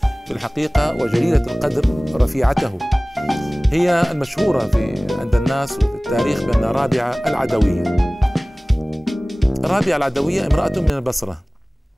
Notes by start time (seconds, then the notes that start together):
Already playing: D3 G3 G#3 C4
0.02 G5, kick, closed hi-hat
0.26 C2, closed hi-hat
0.41 closed hi-hat
0.63 closed hi-hat
0.75 A#1 F5, kick, closed hi-hat
0.99 closed hi-hat
1.12 A#2, snare
1.35 kick, closed hi-hat
1.48 A#1 D#5, closed hi-hat
1.71 closed hi-hat
1.83 D#2 D3 F3 G3, kick, closed hi-hat
2.07 closed hi-hat
2.20 kick, closed hi-hat
2.44 kick, closed hi-hat
2.57 G5, snare
2.80 G#5, closed hi-hat
2.92 G5, kick, closed hi-hat
3.15 D2 F5, closed hi-hat
3.28 F3 G3 D4 G5, closed hi-hat
3.52 closed hi-hat
3.64 kick, closed hi-hat
3.79 G5
3.88 F5, closed hi-hat
4.03 snare
4.24 closed hi-hat
4.37 F#1 D#5, closed hi-hat
4.60 closed hi-hat
4.73 G1 F3 A#3 C#4 C#5, kick, closed hi-hat
4.96 closed hi-hat
5.09 B4, closed hi-hat
5.33 A#4, kick, closed hi-hat
5.46 snare
5.69 G4, closed hi-hat
5.81 G#4, kick, closed hi-hat
6.04 F1 A#4, closed hi-hat
6.17 F#1 G#3 A#3 E4 C5, closed hi-hat
6.40 closed hi-hat
6.53 G#1 C#5, kick, closed hi-hat
6.77 E5, closed hi-hat
6.92 snare
7.13 D#5, closed hi-hat
7.26 E1 F5, closed hi-hat
7.49 E5, closed hi-hat
7.61 F2 G3 G#3 A#3 D#4 D#5, kick, closed hi-hat
7.85 F5, closed hi-hat
7.98 G#5, kick, closed hi-hat
8.22 G5, kick, closed hi-hat
8.36 snare
8.57 closed hi-hat
8.69 D#2, kick, closed hi-hat
8.93 closed hi-hat
9.06 G3 G#3 A#3 D#4, closed hi-hat
9.30 closed hi-hat
9.42 C2, kick, closed hi-hat
9.66 closed hi-hat
9.81 snare
10.02 closed hi-hat
10.15 F#1, closed hi-hat
10.38 closed hi-hat
10.50 G1 D#5, kick, closed hi-hat
10.74 closed hi-hat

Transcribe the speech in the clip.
في الحقيقة وجليلة القدر رفيعته. هي المشهورة في عند الناس وفي التاريخ بأنها رابعة العدوية. رابعة العدوية امرأة من البصرة